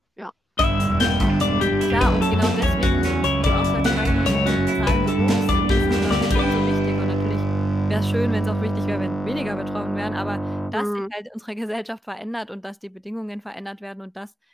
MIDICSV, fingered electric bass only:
0, 0, Header, 1, 2, 480
1, 0, Start_track
1, 0, Tempo, 408998
1, 694, Time_signature, 7, 3, 24, 8
1, 14432, End_track
2, 0, Start_track
2, 0, Title_t, "Fingered electric bass"
2, 0, Program_c, 0, 33
2, 696, Note_on_c, 0, 31, 82
2, 1004, Note_off_c, 0, 31, 0
2, 1055, Note_on_c, 0, 28, 67
2, 1409, Note_off_c, 0, 28, 0
2, 1409, Note_on_c, 0, 31, 64
2, 1648, Note_off_c, 0, 31, 0
2, 1648, Note_on_c, 0, 28, 79
2, 1957, Note_off_c, 0, 28, 0
2, 2009, Note_on_c, 0, 31, 68
2, 2111, Note_off_c, 0, 31, 0
2, 2238, Note_on_c, 0, 28, 71
2, 2365, Note_off_c, 0, 28, 0
2, 2365, Note_on_c, 0, 30, 77
2, 2571, Note_off_c, 0, 30, 0
2, 2726, Note_on_c, 0, 42, 79
2, 2931, Note_off_c, 0, 42, 0
2, 3084, Note_on_c, 0, 40, 82
2, 3187, Note_off_c, 0, 40, 0
2, 3321, Note_on_c, 0, 30, 87
2, 3425, Note_off_c, 0, 30, 0
2, 3447, Note_on_c, 0, 40, 69
2, 3755, Note_off_c, 0, 40, 0
2, 3804, Note_on_c, 0, 37, 82
2, 4038, Note_on_c, 0, 30, 87
2, 4055, Note_off_c, 0, 37, 0
2, 4350, Note_off_c, 0, 30, 0
2, 4406, Note_on_c, 0, 37, 68
2, 4756, Note_on_c, 0, 30, 70
2, 4774, Note_off_c, 0, 37, 0
2, 5002, Note_on_c, 0, 37, 76
2, 5020, Note_off_c, 0, 30, 0
2, 5313, Note_off_c, 0, 37, 0
2, 5357, Note_on_c, 0, 30, 69
2, 5463, Note_off_c, 0, 30, 0
2, 5604, Note_on_c, 0, 37, 69
2, 5722, Note_on_c, 0, 31, 80
2, 5739, Note_off_c, 0, 37, 0
2, 5930, Note_off_c, 0, 31, 0
2, 6082, Note_on_c, 0, 43, 76
2, 6291, Note_off_c, 0, 43, 0
2, 6439, Note_on_c, 0, 40, 76
2, 6546, Note_off_c, 0, 40, 0
2, 6681, Note_on_c, 0, 31, 89
2, 6787, Note_off_c, 0, 31, 0
2, 6799, Note_on_c, 0, 40, 65
2, 7114, Note_off_c, 0, 40, 0
2, 7162, Note_on_c, 0, 38, 83
2, 7269, Note_off_c, 0, 38, 0
2, 7403, Note_on_c, 0, 31, 76
2, 12488, Note_off_c, 0, 31, 0
2, 14432, End_track
0, 0, End_of_file